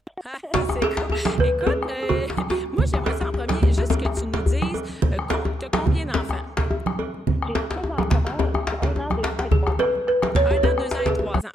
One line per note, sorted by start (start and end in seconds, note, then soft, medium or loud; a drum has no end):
0.54 0.83 F#4 medium
0.54 bombo low medium
0.54 djembe slap loud
0.54 djembe slap soft
0.54 djembe bass medium
0.54 low conga medium
0.69 bombo rim medium
0.69 djembe tone medium
0.69 high conga soft
0.82 1.11 G#4 medium
0.82 cowbell medium
0.82 djembe slap medium
0.82 djembe tone medium
0.82 high conga soft
0.97 djembe slap medium
0.97 djembe slap soft
0.97 high conga soft
1.10 1.40 G#4 medium
1.10 bombo rim soft
1.10 djembe tone medium
1.25 bombo rim medium
1.25 cowbell soft
1.25 djembe slap medium
1.25 djembe slap soft
1.25 high conga medium
1.25 djembe tone soft
1.38 1.59 B4 medium
1.38 bombo low medium
1.38 low conga medium
1.54 djembe slap soft
1.61 1.67 B4 medium
1.66 2.02 G#4 medium
1.66 cowbell soft
1.66 djembe slap medium
1.66 djembe tone medium
1.66 djembe bass medium
1.83 bombo rim medium
2.03 2.10 G#4 medium
2.09 2.50 F#4 medium
2.09 bombo low medium
2.09 cowbell soft
2.09 djembe tone soft
2.09 low conga medium
2.23 high conga soft
2.30 djembe slap medium
2.37 bombo rim medium
2.37 djembe slap soft
2.37 high conga medium
2.50 4.71 F#4 medium
2.50 djembe slap medium
2.50 djembe tone medium
2.66 high conga soft
2.78 bombo low medium
2.78 djembe slap soft
2.78 djembe bass medium
2.78 low conga medium
2.94 bombo rim medium
2.94 djembe tone medium
2.94 high conga soft
3.06 cowbell medium
3.06 djembe slap medium
3.06 djembe tone medium
3.06 high conga soft
3.21 djembe slap soft
3.21 djembe tone medium
3.21 high conga soft
3.34 bombo rim soft
3.34 djembe tone medium
3.48 bombo rim medium
3.48 cowbell soft
3.48 djembe slap medium
3.48 djembe slap soft
3.48 djembe tone soft
3.48 high conga medium
3.62 bombo low medium
3.62 low conga medium
3.62 djembe bass medium
3.78 djembe tone medium
3.90 cowbell soft
3.90 djembe slap medium
3.90 djembe tone medium
3.90 djembe bass medium
4.05 bombo rim medium
4.05 djembe tone medium
4.17 djembe tone medium
4.33 bombo low medium
4.33 cowbell soft
4.33 djembe slap medium
4.33 djembe tone soft
4.33 low conga medium
4.46 high conga soft
4.46 djembe bass medium
4.61 bombo rim medium
4.61 djembe slap soft
4.61 high conga medium
4.74 cowbell soft
4.74 djembe tone medium
4.89 high conga soft
5.02 bombo low medium
5.02 djembe slap soft
5.02 low conga medium
5.02 djembe bass medium
5.18 bombo rim medium
5.18 high conga soft
5.30 cowbell medium
5.30 djembe slap medium
5.30 high conga soft
5.30 djembe tone medium
5.45 djembe slap soft
5.45 high conga soft
5.45 djembe tone medium
5.59 bombo rim soft
5.73 bombo rim medium
5.73 cowbell soft
5.73 djembe slap loud
5.73 djembe slap soft
5.73 high conga medium
5.73 djembe tone medium
5.86 bombo low medium
5.86 djembe tone medium
5.86 low conga medium
6.02 djembe slap soft
6.14 cowbell soft
6.14 djembe slap medium
6.14 djembe tone medium
6.14 djembe bass medium
6.29 bombo rim medium
6.29 djembe tone medium
6.57 bombo low medium
6.57 cowbell soft
6.57 djembe slap medium
6.57 djembe tone soft
6.57 low conga soft
6.70 high conga soft
6.70 djembe tone medium
6.86 bombo rim medium
6.86 djembe slap soft
6.86 high conga medium
6.99 cowbell soft
6.99 djembe tone medium
7.14 high conga soft
7.27 bombo low medium
7.27 high conga soft
7.27 djembe bass medium
7.27 low conga medium
7.42 bombo rim medium
7.55 cowbell soft
7.55 djembe slap medium
7.55 djembe tone medium
7.71 bombo rim soft
7.71 djembe slap medium
7.84 bombo rim soft
7.84 djembe tone medium
7.98 bombo rim medium
7.98 cowbell soft
7.98 djembe slap soft
7.98 djembe tone soft
7.98 high conga medium
7.98 djembe tone medium
8.11 bombo low medium
8.11 djembe slap loud
8.11 low conga medium
8.27 djembe slap medium
8.27 djembe slap soft
8.39 cowbell soft
8.39 djembe slap medium
8.39 djembe tone medium
8.39 high conga soft
8.39 djembe bass medium
8.54 bombo rim medium
8.54 djembe tone medium
8.54 high conga soft
8.67 bombo rim soft
8.67 djembe slap medium
8.82 bombo low medium
8.82 cowbell soft
8.82 djembe slap medium
8.82 djembe tone soft
8.82 low conga soft
8.95 high conga soft
8.95 djembe tone medium
9.10 bombo rim medium
9.10 djembe slap soft
9.10 high conga soft
9.10 djembe tone medium
9.23 cowbell soft
9.23 djembe slap medium
9.23 djembe tone medium
9.38 djembe slap medium
9.38 high conga soft
9.51 9.80 G#4 medium
9.51 bombo low medium
9.51 djembe slap soft
9.51 djembe tone medium
9.51 djembe bass medium
9.51 low conga medium
9.67 bombo rim medium
9.67 high conga soft
9.67 djembe tone medium
9.79 9.92 B4 medium
9.79 cowbell medium
9.79 djembe slap medium
9.79 djembe tone medium
9.79 high conga soft
9.94 djembe slap soft
9.94 high conga soft
10.07 10.37 B4 medium
10.07 bombo rim soft
10.22 bombo rim medium
10.22 cowbell soft
10.22 djembe slap soft
10.22 djembe slap medium
10.22 high conga medium
10.22 djembe tone soft
10.35 10.46 C#5 medium
10.35 bombo low medium
10.35 djembe slap medium
10.35 low conga medium
10.50 djembe slap soft
10.50 djembe tone medium
10.57 10.63 C#5 medium
10.63 10.98 B4 medium
10.63 cowbell soft
10.63 djembe slap medium
10.63 djembe tone medium
10.63 djembe bass medium
10.78 bombo rim medium
10.91 djembe slap medium
10.99 11.07 B4 medium
11.06 11.42 G#4 medium
11.06 bombo low medium
11.06 cowbell soft
11.06 djembe slap medium
11.06 djembe tone medium
11.06 low conga soft
11.19 djembe tone medium
11.19 high conga soft
11.34 bombo rim medium
11.34 djembe slap medium
11.34 djembe tone medium
11.34 high conga soft